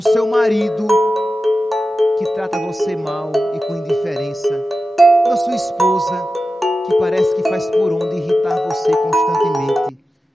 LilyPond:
\new Staff \with { instrumentName = "Music box" } { \time 3/4 \key a \major \tempo 4 = 73 << { e''4 b''4 a''4 | gis''4 e''4. r8 | eis''4 b''4 a''4 | e''4~ e''16 fis''16 gis''16 a''16 b''16 a''16 gis''16 fis''16 | } \\ { \tuplet 3/2 { a'8 a'8 cis''8 a'8 cis''8 a'8 cis''8 a'8 cis''8 } | \tuplet 3/2 { e'8 gis'8 d''8 gis'8 d''8 gis'8 d''8 gis'8 d''8 } | \tuplet 3/2 { eis'8 b'8 cis''8 b'8 cis''8 b'8 fis'8 a'8 <a' cis''>8 } | \tuplet 3/2 { e'8 a'8 cis''8 a'8 cis''8 a'8 e'8 gis'8 <gis' b'>8 } | } >> }